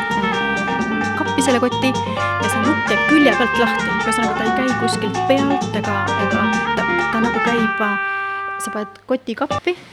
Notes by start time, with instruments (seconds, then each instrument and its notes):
Already playing: muted trumpet A#4
0.10 fingered electric bass D2, nylon-string guitar A#3, clean electric guitar A#4, muted conga, maracas
0.22 nylon-string guitar A3, muted trumpet A4, clean electric guitar A#4, maracas
0.32 fingered electric bass C2, muted trumpet G4, clean electric guitar A#4, muted conga, low agogo, maracas
0.55 nylon-string guitar D4, clean electric guitar G4, muted conga, maracas
0.67 nylon-string guitar C4, muted trumpet G4, clean electric guitar A#4, low agogo, maracas
0.79 clean electric guitar G4, high conga, maracas
0.92 clean electric guitar A4
1.01 fingered electric bass G2, nylon-string guitar A#3, low agogo, maracas
1.15 clean electric guitar G4, maracas
1.25 clean electric guitar A#4, muted nylon-string guitar stroke, muted conga, maracas
1.38 nylon-string guitar C4, clean electric guitar A#4
1.46 clean electric guitar G4, low agogo, maracas
1.71 fingered electric bass A1, clean electric guitar A#4, high conga, maracas
1.83 clean electric guitar G4, low agogo
1.94 fingered electric bass G1, nylon-string guitar A#3, clean electric guitar A#4, muted conga, maracas
2.06 nylon-string guitar A3, clean electric guitar C5
2.16 fingered electric bass G1, muted trumpet F4, clean electric guitar D5, muted conga, low agogo, maracas
2.40 nylon-string guitar D4, muted trumpet G4, clean electric guitar A#4, muted conga, maracas
2.51 nylon-string guitar C4, clean electric guitar C5, low agogo
2.63 muted trumpet A#4, clean electric guitar D5, high conga, maracas
2.75 muted clean electric guitar stroke
2.85 fingered electric bass D2, muted trumpet D5, high conga, low agogo, maracas
2.97 clean electric guitar A#4
3.08 nylon-string guitar A#3, clean electric guitar G4, muted conga, maracas
3.20 nylon-string guitar C4, clean electric guitar F4
3.31 clean electric guitar G4, muted trumpet C5, low agogo, maracas
3.45 maracas
3.54 clean electric guitar A#4, high conga, maracas
3.66 clean electric guitar A4, low agogo
3.77 fingered electric bass D2, nylon-string guitar A#3, clean electric guitar A#4, muted trumpet A#4, muted conga, maracas
3.89 nylon-string guitar A3, clean electric guitar G4, maracas
3.99 fingered electric bass D2, clean electric guitar A4, muted conga, low agogo, maracas
4.05 muted trumpet A4
4.23 nylon-string guitar D4, clean electric guitar F#4, muted conga, maracas
4.27 muted trumpet F#4
4.35 nylon-string guitar C4, clean electric guitar A4, low agogo, maracas
4.45 clean electric guitar F#4, high conga, maracas
4.59 clean electric guitar G4
4.68 fingered electric bass A1, nylon-string guitar A#3, high conga, low agogo, maracas
4.82 clean electric guitar F#4
4.90 nylon-string guitar A#3, clean electric guitar A4, muted conga, maracas
5.05 nylon-string guitar C4, clean electric guitar A4
5.14 clean electric guitar F#4, low agogo, maracas
5.26 maracas
5.37 clean electric guitar A4, high conga, maracas
5.50 clean electric guitar F#4, low agogo
5.61 fingered electric bass A1, nylon-string guitar A#3, clean electric guitar A4, maracas
5.74 nylon-string guitar A3, clean electric guitar A4, maracas
5.84 fingered electric bass G1, muted trumpet F4, muted clean electric guitar stroke, muted conga, low agogo, maracas
6.07 nylon-string guitar D4, muted trumpet G4, clean electric guitar A#4, muted conga, maracas
6.19 nylon-string guitar G3, clean electric guitar C5, low agogo, maracas
6.31 clean electric guitar D5, high conga, maracas
6.44 clean electric guitar A#4
6.53 fingered electric bass D2, nylon-string guitar A#3, high conga, low agogo, maracas
6.66 muted trumpet A#4, clean electric guitar A#4
6.77 nylon-string guitar A#3, clean electric guitar G4, muted trumpet A#4, muted conga, maracas
6.88 nylon-string guitar C4, clean electric guitar F4
6.99 clean electric guitar G4, low agogo, maracas
7.13 muted trumpet G4, maracas
7.22 clean electric guitar A#4, muted trumpet A#4, high conga, maracas
7.34 clean electric guitar A4, muted trumpet A4, low agogo
7.45 fingered electric bass D2, nylon-string guitar A#3, muted trumpet G4, clean electric guitar A#4, muted conga, maracas
7.57 nylon-string guitar A3, clean electric guitar G4, muted trumpet G4, maracas
9.51 fingered electric bass G1, clean electric guitar D5, muted conga, low agogo, maracas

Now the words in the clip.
äh, kappi selle koti ja see lukk käib külje pealt lahti, ühesõnaga ta ei käi kuskilt pealt ega, ega ta, ta nagu käib äh, sa paned koti kappi